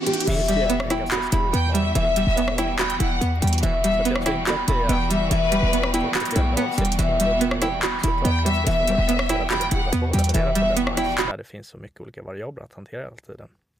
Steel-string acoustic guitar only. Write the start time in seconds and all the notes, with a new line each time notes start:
0.07 G4
0.27 E5
0.91 G5
1.11 B5
1.32 B5
1.96 E5
2.58 G5
2.79 B5
3.00 G5
3.21 F#5
3.42 G5
3.63 E5
4.26 G5
4.47 B5
4.68 B5
5.32 E5
5.94 G5
6.15 B5
6.36 G5
6.57 F#5
6.78 G5
6.99 E5
7.62 G5
7.83 B5
8.03 B5
8.67 E5
9.30 G5
9.50 B5
9.72 G5
9.92 F#5
10.13 G5
10.34 E5
10.97 G5
11.19 B5